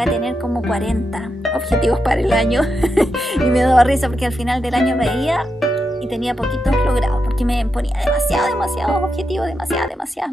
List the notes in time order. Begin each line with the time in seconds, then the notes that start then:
0.06 D#2 F4 G4 D5
0.64 G3 F4
0.89 D2
1.45 D#5
1.71 A#1 A#4 D5 F5
2.30 G3 D4 F4 D5
3.11 C5, muted upright bass stroke
3.36 D2 D3 F#4
3.40 A4 D5
4.76 C4 F#4
4.80 E5
5.02 A1 A4 C5
5.07 F#5
5.62 F#4 A4 D5
6.41 G#1 C5
6.66 G1 D4
6.72 D4 F#4 B4
8.07 D5
8.30 D2 F#4
8.34 D4 B4
8.88 D4
9.70 F4 G#4 C5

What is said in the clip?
a tener como 40 objetivos para el año y me daba risa porque al final del año veía y tenía poquitos logrados porque me ponía demasiado, demasiados objetivos, demasiadas, demasiadas